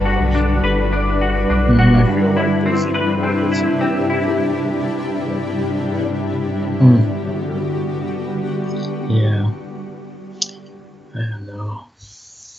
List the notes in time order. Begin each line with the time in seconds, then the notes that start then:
Already playing: G1 G2 D3 G3 D4 E4 B4
0.05 F#4
0.20 B1
0.35 D4
0.63 G1 B4
0.93 D4
1.21 F#4
1.50 B1 D4
1.79 F#1 F#4
2.08 G2 C3 G4
2.37 E4
2.66 C4
2.94 B4
3.23 C4
3.52 E4
3.81 C4
4.10 E4
6.69 D3 G3 B3 F#4 G4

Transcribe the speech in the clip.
who watch the movie. Mm-hmm. I feel like there's even more bits in here for people who've read the manga and are Hmm. familiar. Yeah. I don't know.